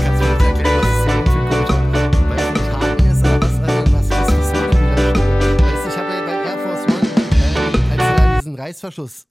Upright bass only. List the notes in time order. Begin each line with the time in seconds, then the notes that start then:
Already playing: C2
0.40 D2
0.83 A1
1.26 B1
1.69 C2
2.13 D2
2.57 A1
2.99 C2
3.42 B1
3.86 G1
4.29 D2
4.72 B1
5.16 F#1
7.32 D2
7.75 B1
8.18 A1